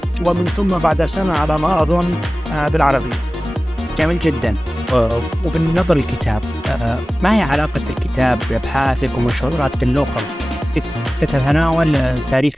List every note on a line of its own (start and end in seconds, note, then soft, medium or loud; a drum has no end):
0.03 3.52 C3 medium
0.03 7.05 D#3 medium
0.03 1.78 G#3 medium
0.03 3.53 D#4 medium
0.03 0.09 F4 medium
0.03 kick loud
0.03 closed hi-hat loud
0.03 ride medium
0.03 tambourine soft
0.14 0.23 A#3 medium
0.14 closed hi-hat medium
0.25 0.34 G#1 loud
0.25 0.31 D#4 medium
0.25 open hi-hat loud
0.25 ride medium
0.25 tambourine medium
0.36 0.53 G#2 loud
0.36 0.42 F4 medium
0.36 closed hi-hat soft
0.36 tambourine soft
0.47 0.56 A#3 medium
0.47 kick loud
0.47 clap loud
0.47 closed hi-hat medium
0.47 ride medium
0.47 tambourine soft
0.58 0.64 D#4 medium
0.58 closed hi-hat medium
0.69 0.86 G#1 medium
0.69 0.75 F4 medium
0.69 open hi-hat loud
0.69 ride medium
0.69 tambourine medium
0.80 0.89 A#3 medium
0.80 closed hi-hat soft
0.80 tambourine soft
0.91 0.97 D#4 medium
0.91 kick loud
0.91 closed hi-hat medium
0.91 ride medium
0.91 tambourine soft
1.02 1.08 F4 medium
1.02 closed hi-hat medium
1.13 1.31 G#1 medium
1.13 1.22 A#3 medium
1.13 open hi-hat loud
1.13 ride medium
1.13 tambourine medium
1.24 1.30 D#4 medium
1.24 closed hi-hat medium
1.24 tambourine soft
1.35 1.41 F4 medium
1.35 kick loud
1.35 clap loud
1.35 closed hi-hat medium
1.35 ride medium
1.35 tambourine soft
1.46 1.55 A#3 medium
1.46 closed hi-hat medium
1.57 1.75 G#1 loud
1.57 1.63 D#4 medium
1.57 open hi-hat loud
1.57 ride medium
1.57 tambourine medium
1.68 1.74 F4 medium
1.68 open hi-hat medium
1.68 tambourine soft
1.79 7.05 F#3 medium
1.79 1.88 A#3 medium
1.79 kick loud
1.79 closed hi-hat medium
1.79 ride medium
1.79 tambourine soft
1.90 1.96 D#4 medium
1.90 closed hi-hat soft
2.01 2.10 G#1 loud
2.01 2.07 F4 medium
2.01 open hi-hat loud
2.01 ride medium
2.01 tambourine medium
2.12 2.30 G#2 medium
2.12 2.21 A#3 medium
2.12 closed hi-hat medium
2.12 tambourine soft
2.23 2.29 D#4 medium
2.23 kick loud
2.23 clap loud
2.23 closed hi-hat medium
2.23 ride medium
2.23 tambourine soft
2.34 2.40 F4 medium
2.34 closed hi-hat medium
2.45 2.63 G#1 medium
2.45 2.54 A#3 medium
2.45 open hi-hat loud
2.45 ride medium
2.45 tambourine medium
2.57 2.62 D#4 medium
2.57 closed hi-hat soft
2.57 tambourine soft
2.68 2.73 F4 medium
2.68 kick loud
2.68 closed hi-hat medium
2.68 ride medium
2.68 tambourine soft
2.79 2.87 A#3 medium
2.79 closed hi-hat medium
2.90 3.07 G#1 loud
2.90 2.95 D#4 medium
2.90 open hi-hat loud
2.90 ride medium
2.90 tambourine medium
3.01 3.06 F4 medium
3.01 closed hi-hat soft
3.01 tambourine soft
3.12 3.20 A#3 medium
3.12 kick loud
3.12 clap loud
3.12 closed hi-hat medium
3.12 ride medium
3.12 tambourine soft
3.23 3.28 D#4 medium
3.23 closed hi-hat soft
3.23 tambourine soft
3.34 3.51 G#1 medium
3.34 3.40 F4 medium
3.34 open hi-hat loud
3.34 ride medium
3.34 tambourine medium
3.45 3.53 A#3 medium
3.45 closed hi-hat medium
3.45 tambourine soft
3.56 7.05 A#3 medium
3.56 3.62 D#4 medium
3.56 7.05 F#4 medium
3.56 kick loud
3.56 closed hi-hat medium
3.56 ride medium
3.56 tambourine soft
3.67 3.73 F4 medium
3.67 closed hi-hat medium
3.78 3.87 D#2 loud
3.78 3.86 A#3 medium
3.78 open hi-hat loud
3.78 ride medium
3.78 tambourine medium
3.89 4.06 D#1 loud
3.89 3.95 D#4 medium
3.89 closed hi-hat soft
3.89 tambourine soft
4.00 4.06 F4 medium
4.00 kick loud
4.00 clap loud
4.00 closed hi-hat medium
4.00 ride medium
4.00 tambourine soft
4.11 4.20 A#3 medium
4.11 closed hi-hat medium
4.22 4.39 D#2 medium
4.22 4.28 D#4 medium
4.22 open hi-hat loud
4.22 ride medium
4.22 tambourine medium
4.33 4.39 F4 medium
4.33 closed hi-hat soft
4.33 tambourine soft
4.44 4.53 A#3 medium
4.44 kick loud
4.44 closed hi-hat medium
4.44 ride medium
4.44 tambourine soft
4.55 4.61 D#4 medium
4.55 closed hi-hat medium
4.66 4.84 D#2 medium
4.66 4.72 F4 medium
4.66 open hi-hat loud
4.66 ride medium
4.66 tambourine medium
4.77 4.86 A#3 medium
4.77 closed hi-hat soft
4.77 tambourine soft
4.88 4.94 D#4 medium
4.88 kick loud
4.88 clap loud
4.88 closed hi-hat medium
4.88 ride medium
4.88 tambourine soft
4.99 5.05 F4 medium
4.99 closed hi-hat soft
5.10 5.28 D#2 loud
5.10 5.19 A#3 medium
5.10 open hi-hat loud
5.10 ride medium
5.10 tambourine medium
5.21 5.27 D#4 medium
5.21 open hi-hat medium
5.21 tambourine soft
5.32 5.38 F4 medium
5.32 kick loud
5.32 closed hi-hat medium
5.32 ride medium
5.32 tambourine soft
5.43 5.52 A#3 medium
5.43 closed hi-hat medium
5.55 5.63 D#2 loud
5.55 5.60 D#4 medium
5.55 open hi-hat loud
5.55 ride medium
5.55 tambourine medium
5.65 5.83 D#1 loud
5.65 5.71 F4 medium
5.65 closed hi-hat medium
5.65 tambourine soft
5.77 5.85 A#3 medium
5.77 kick loud
5.77 clap loud
5.77 closed hi-hat medium
5.77 ride medium
5.77 tambourine soft
5.88 5.93 D#4 medium
5.88 closed hi-hat medium
5.99 6.16 D#2 medium
5.99 6.04 F4 medium
5.99 open hi-hat loud
5.99 ride medium
5.99 tambourine medium
6.10 6.18 A#3 medium
6.10 closed hi-hat medium
6.10 tambourine soft
6.21 6.26 D#4 medium
6.21 kick loud
6.21 closed hi-hat medium
6.21 ride medium
6.21 tambourine soft
6.32 6.37 F4 medium
6.32 closed hi-hat medium
6.43 6.60 D#2 medium
6.43 6.51 A#3 medium
6.43 open hi-hat loud
6.43 ride medium
6.43 tambourine medium
6.54 6.59 D#4 medium
6.54 closed hi-hat medium
6.54 tambourine soft
6.65 6.70 F4 medium
6.65 kick loud
6.65 clap loud
6.65 closed hi-hat medium
6.65 ride medium
6.65 tambourine soft
6.76 6.84 A#3 medium
6.76 closed hi-hat medium
6.87 7.04 D#2 loud
6.87 6.93 D#4 medium
6.87 open hi-hat loud
6.87 ride medium
6.87 tambourine medium
6.98 7.04 F4 medium
6.98 closed hi-hat medium
6.98 tambourine soft
7.09 12.33 C#3 medium
7.09 12.33 F3 medium
7.09 10.58 G#3 medium
7.09 7.17 A#3 medium
7.09 12.33 F4 medium
7.09 kick loud
7.09 closed hi-hat loud
7.09 ride medium
7.09 tambourine soft
7.20 7.26 D#4 medium
7.20 closed hi-hat medium
7.31 7.40 C#2 loud
7.31 7.37 F4 medium
7.31 open hi-hat loud
7.31 ride medium
7.31 tambourine medium
7.42 7.59 G#1 loud
7.42 7.51 A#3 medium
7.42 closed hi-hat medium
7.42 tambourine soft
7.53 7.59 D#4 medium
7.53 kick loud
7.53 clap loud
7.53 closed hi-hat medium
7.53 ride medium
7.53 tambourine soft
7.64 7.70 F4 medium
7.64 closed hi-hat medium
7.75 7.92 C#2 medium
7.75 7.84 A#3 medium
7.75 open hi-hat loud
7.75 ride medium
7.75 tambourine medium
7.86 7.92 D#4 medium
7.86 closed hi-hat medium
7.86 tambourine soft
7.97 8.03 F4 medium
7.97 kick loud
7.97 closed hi-hat loud
7.97 ride medium
7.97 tambourine soft
8.08 8.17 A#3 medium
8.08 closed hi-hat medium
8.19 8.37 C#2 medium
8.19 8.25 D#4 medium
8.19 open hi-hat loud
8.19 ride medium
8.19 tambourine medium
8.30 8.36 F4 medium
8.30 closed hi-hat medium
8.30 tambourine soft
8.41 8.50 A#3 medium
8.41 kick loud
8.41 clap loud
8.41 closed hi-hat loud
8.41 ride medium
8.41 tambourine soft
8.52 8.58 D#4 medium
8.52 closed hi-hat medium
8.63 8.81 C#2 loud
8.63 8.69 F4 medium
8.63 open hi-hat loud
8.63 ride medium
8.63 tambourine medium
8.74 8.83 A#3 medium
8.74 open hi-hat medium
8.74 tambourine soft
8.85 8.91 D#4 medium
8.85 kick loud
8.85 closed hi-hat loud
8.85 ride medium
8.85 tambourine soft
8.96 9.02 F4 medium
8.96 closed hi-hat medium
8.96 tambourine soft
9.07 9.16 C#2 loud
9.07 9.16 A#3 medium
9.07 open hi-hat loud
9.07 ride medium
9.07 tambourine medium
9.18 9.36 G#1 loud
9.18 9.24 D#4 medium
9.18 closed hi-hat medium
9.18 tambourine soft
9.29 9.35 F4 medium
9.29 kick loud
9.29 clap loud
9.29 closed hi-hat loud
9.29 ride medium
9.29 tambourine soft
9.41 9.49 A#3 medium
9.41 closed hi-hat medium
9.52 9.69 C#2 medium
9.52 9.57 D#4 medium
9.52 open hi-hat loud
9.52 ride medium
9.52 tambourine medium
9.63 9.68 F4 medium
9.63 closed hi-hat medium
9.63 tambourine soft
9.74 9.82 A#3 medium
9.74 kick loud
9.74 closed hi-hat loud
9.74 ride medium
9.74 tambourine soft
9.85 9.90 D#4 medium
9.85 closed hi-hat medium
9.85 tambourine soft
9.96 10.13 C#2 loud
9.96 10.01 F4 medium
9.96 open hi-hat loud
9.96 ride medium
9.96 tambourine medium
10.07 10.15 A#3 medium
10.07 closed hi-hat medium
10.07 tambourine soft
10.18 10.24 D#4 medium
10.18 clap loud
10.18 closed hi-hat loud
10.18 ride medium
10.18 tambourine soft
10.29 10.35 F4 medium
10.29 snare medium
10.29 closed hi-hat medium
10.29 tambourine soft
10.40 10.57 C#2 loud
10.40 10.48 A#3 medium
10.40 snare medium
10.40 open hi-hat loud
10.40 ride medium
10.40 tambourine medium
10.51 10.57 D#4 medium
10.51 snare medium
10.51 open hi-hat medium
10.51 tambourine soft
10.62 12.33 A#3 medium
10.62 10.70 A#3 medium
10.62 kick loud
10.62 closed hi-hat loud
10.62 crash medium
10.62 ride medium
10.62 tambourine soft
10.73 10.79 D#4 medium
10.73 closed hi-hat medium
10.84 10.93 A#1 loud
10.84 10.90 F4 medium
10.84 open hi-hat loud
10.84 ride medium
10.84 tambourine medium
10.95 11.12 A#2 loud
10.95 11.04 A#3 medium
10.95 closed hi-hat medium
10.95 tambourine soft
11.06 11.12 D#4 medium
11.06 kick loud
11.06 clap loud
11.06 closed hi-hat loud
11.06 ride medium
11.06 tambourine soft
11.17 11.23 F4 medium
11.17 closed hi-hat medium
11.28 11.45 A#1 medium
11.28 11.37 A#3 medium
11.28 open hi-hat loud
11.28 ride medium
11.28 tambourine medium
11.39 11.45 D#4 medium
11.39 closed hi-hat medium
11.39 tambourine soft
11.50 11.56 F4 medium
11.50 kick loud
11.50 closed hi-hat loud
11.50 ride medium
11.50 tambourine soft
11.61 11.70 A#3 medium
11.61 closed hi-hat medium
11.72 11.90 A#1 medium
11.72 11.78 D#4 medium
11.72 open hi-hat loud
11.72 ride medium
11.72 tambourine medium
11.83 11.89 F4 medium
11.83 closed hi-hat medium
11.83 tambourine soft
11.94 12.03 A#3 medium
11.94 kick loud
11.94 clap loud
11.94 closed hi-hat medium
11.94 ride medium
11.94 tambourine soft
12.05 12.11 D#4 medium
12.05 closed hi-hat medium
12.16 12.33 A#1 loud
12.16 12.22 F4 medium
12.16 open hi-hat loud
12.16 ride medium
12.16 tambourine medium
12.27 12.33 A#3 medium
12.27 open hi-hat medium
12.27 tambourine soft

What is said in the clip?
ومن ثم بعد سنة على ما اظن آه، بالعربية. جميل جدا وبالنظر الكتاب آه، ما هي علاقة الكتاب بأبحاثك ومنشوراتك الأخرى؟ تتناول تاريخ